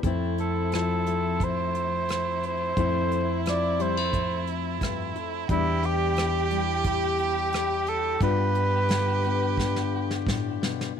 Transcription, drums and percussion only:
0.03 kick medium
0.03 closed hi-hat medium
0.38 closed hi-hat soft
0.72 cross-stick medium
0.72 closed hi-hat medium
1.06 closed hi-hat soft
1.40 kick medium
1.40 closed hi-hat medium
1.75 closed hi-hat soft
2.09 cross-stick medium
2.09 closed hi-hat medium
2.43 closed hi-hat soft
2.77 kick medium
2.77 closed hi-hat medium
3.11 closed hi-hat soft
3.46 cross-stick medium
3.46 closed hi-hat medium
3.80 closed hi-hat soft
4.13 kick medium
4.13 closed hi-hat medium
4.47 closed hi-hat soft
4.81 kick medium
4.81 cross-stick medium
4.81 closed hi-hat medium
5.16 closed hi-hat soft
5.49 kick medium
5.49 closed hi-hat medium
5.83 closed hi-hat soft
6.16 cross-stick medium
6.16 closed hi-hat medium
6.51 closed hi-hat soft
6.84 kick medium
6.84 closed hi-hat medium
7.18 closed hi-hat soft
7.53 cross-stick medium
7.53 closed hi-hat medium
7.87 closed hi-hat soft
8.21 kick medium
8.21 closed hi-hat medium
8.55 closed hi-hat soft
8.89 snare medium
8.89 closed hi-hat medium
9.24 closed hi-hat soft
9.57 kick medium
9.57 snare soft
9.76 snare soft
10.11 snare soft
10.27 kick medium
10.27 snare medium
10.63 snare medium
10.81 snare medium

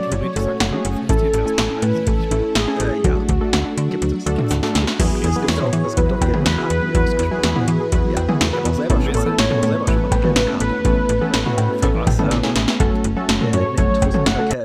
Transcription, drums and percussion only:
0.12 closed hi-hat medium
0.36 closed hi-hat medium
0.60 snare loud
0.60 closed hi-hat medium
0.85 closed hi-hat medium
1.09 kick loud
1.09 closed hi-hat medium
1.34 closed hi-hat medium
1.58 snare loud
1.58 closed hi-hat medium
1.82 closed hi-hat medium
2.07 kick loud
2.07 closed hi-hat medium
2.31 closed hi-hat medium
2.55 snare loud
2.55 closed hi-hat medium
2.80 closed hi-hat medium
3.04 kick loud
3.04 closed hi-hat medium
3.29 kick loud
3.29 closed hi-hat medium
3.53 snare loud
3.53 closed hi-hat medium
3.78 closed hi-hat medium
4.02 closed hi-hat medium
4.27 closed hi-hat medium
4.38 mid tom medium
4.51 snare medium
4.51 closed hi-hat medium
4.63 snare medium
4.75 snare medium
4.75 closed hi-hat medium
4.87 snare medium
5.00 kick loud
5.00 closed hi-hat medium
5.00 crash loud
5.24 closed hi-hat medium
5.48 snare loud
5.48 closed hi-hat medium
5.61 mid tom medium
5.73 closed hi-hat medium
5.97 kick loud
5.97 closed hi-hat medium
6.21 kick medium
6.21 closed hi-hat medium
6.21 cowbell medium
6.34 mid tom medium
6.46 snare loud
6.46 closed hi-hat medium
6.70 closed hi-hat medium
6.95 kick loud
6.95 closed hi-hat medium
7.19 closed hi-hat medium
7.43 snare loud
7.43 closed hi-hat medium
7.56 mid tom medium
7.68 closed hi-hat medium
7.92 kick loud
7.92 closed hi-hat medium
8.17 closed hi-hat medium
8.17 cowbell medium
8.29 mid tom medium
8.41 snare loud
8.41 closed hi-hat medium
8.65 closed hi-hat medium
8.90 kick loud
8.90 closed hi-hat medium
9.14 closed hi-hat medium
9.38 snare loud
9.38 closed hi-hat medium
9.51 mid tom medium
9.63 closed hi-hat medium
9.87 kick loud
9.87 closed hi-hat medium
10.12 kick medium
10.12 closed hi-hat medium
10.12 cowbell medium
10.24 mid tom medium
10.36 snare loud
10.36 closed hi-hat medium
10.60 closed hi-hat medium
10.85 kick loud
10.85 closed hi-hat medium
11.09 closed hi-hat medium
11.34 snare loud
11.34 closed hi-hat medium
11.46 mid tom medium
11.58 closed hi-hat medium
11.58 cowbell medium
11.82 kick loud
11.82 closed hi-hat medium
12.07 kick medium
12.07 closed hi-hat medium
12.07 mid tom medium
12.07 cowbell medium
12.19 mid tom medium
12.31 snare medium
12.31 closed hi-hat medium
12.43 snare medium
12.56 snare loud
12.56 closed hi-hat medium
12.68 snare medium
12.80 kick loud
12.80 closed hi-hat medium
13.04 closed hi-hat medium
13.29 snare loud
13.29 closed hi-hat medium
13.41 mid tom medium
13.53 closed hi-hat medium
13.78 kick loud
13.78 closed hi-hat medium
14.02 kick medium
14.02 closed hi-hat medium
14.02 cowbell medium
14.14 mid tom medium
14.26 snare loud
14.26 closed hi-hat medium

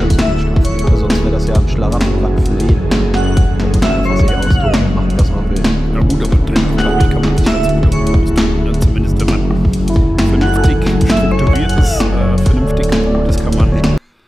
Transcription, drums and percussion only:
0.10 kick medium
0.10 closed hi-hat medium
0.19 snare loud
0.19 closed hi-hat medium
0.56 kick loud
0.65 closed hi-hat soft
0.79 closed hi-hat medium
0.87 kick loud
1.10 snare loud
1.10 closed hi-hat medium
1.47 closed hi-hat soft
1.55 kick loud
1.55 closed hi-hat soft
1.92 closed hi-hat medium
2.01 snare loud
2.01 closed hi-hat medium
2.38 kick medium
2.46 closed hi-hat medium
2.60 closed hi-hat medium
2.69 kick loud
2.91 snare loud
2.91 closed hi-hat soft
3.14 snare medium
3.37 kick loud
3.37 closed hi-hat medium
3.60 snare medium
3.74 kick medium
3.74 closed hi-hat medium
3.82 snare medium
3.82 closed hi-hat soft
4.19 kick loud
4.28 closed hi-hat medium
4.42 closed hi-hat medium
4.50 kick loud
4.74 snare medium
4.74 closed hi-hat soft
5.10 closed hi-hat soft
5.19 kick loud
5.19 closed hi-hat medium
5.56 closed hi-hat medium
5.64 snare loud
5.64 closed hi-hat medium
6.01 kick medium
6.10 closed hi-hat medium
6.25 closed hi-hat medium
6.32 kick loud
6.56 snare medium
6.56 closed hi-hat medium
6.78 snare medium
7.00 kick loud
7.00 closed hi-hat medium
7.23 snare medium
7.38 kick medium
7.38 closed hi-hat medium
7.46 snare medium
7.46 closed hi-hat medium
7.69 closed hi-hat soft
7.83 kick medium
7.92 closed hi-hat medium
8.07 closed hi-hat medium
8.14 kick loud
8.38 snare medium
8.38 closed hi-hat medium
8.74 closed hi-hat soft
8.82 kick loud
8.82 closed hi-hat medium
9.20 closed hi-hat medium
9.28 snare loud
9.28 closed hi-hat medium
9.51 cross-stick medium
9.65 kick medium
9.73 closed hi-hat medium
9.88 closed hi-hat medium
9.96 kick loud
10.19 snare loud
10.19 closed hi-hat medium
10.41 snare medium
10.56 cross-stick soft
10.64 kick loud
10.64 closed hi-hat medium
10.86 snare medium
11.01 kick medium
11.01 closed hi-hat medium
11.10 snare loud
11.10 closed hi-hat medium
11.47 kick loud
11.55 closed hi-hat medium
11.69 closed hi-hat medium
11.78 kick loud
12.00 cross-stick medium
12.00 snare loud
12.00 closed hi-hat medium
12.38 closed hi-hat soft
12.46 kick loud
12.46 closed hi-hat medium
12.83 closed hi-hat medium
12.92 snare loud
12.92 closed hi-hat medium
13.15 cross-stick soft
13.29 kick medium
13.38 closed hi-hat medium
13.52 closed hi-hat medium
13.60 kick loud
13.84 snare loud
13.84 closed hi-hat medium

